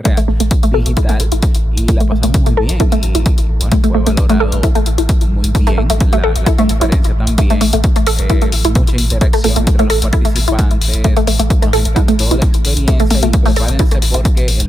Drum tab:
HH |xx-xxx-xxxxxxx-x|xx-xxx-xxxxxxx-x|xx-xxx-xxxxxxx-x|xx-xxx-xxxxxxx-x|
BD |o---o---o---o---|o---o---o---o---|o---o---o---o---|o---o---o---o---|

HH |xxoxxxoxxxoxxxox|xxoxxxoxxxoxxxox|xxoxxxoxxxoxxxox|xxoxxooxxxoxxxox|
BD |o---o---o---o---|o---o---o---o---|o---o---o---o---|o---o---o---o---|